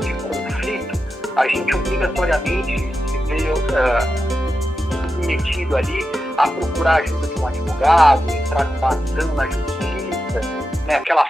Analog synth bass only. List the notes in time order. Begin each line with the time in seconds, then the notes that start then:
1.72 G1
1.85 G1
2.16 G1
2.46 G1
2.94 G1
4.00 D2
4.30 C2
4.61 D2
4.78 D2
6.62 D2
6.75 D2
7.06 D2
7.36 D2
7.85 D2
8.90 A1
9.51 A1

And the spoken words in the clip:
de conflito, a gente obrigatoriamente se vê ah, submetido ali a procurar a ajuda de um advogado, entrar com uma ação na justiça, né, aquela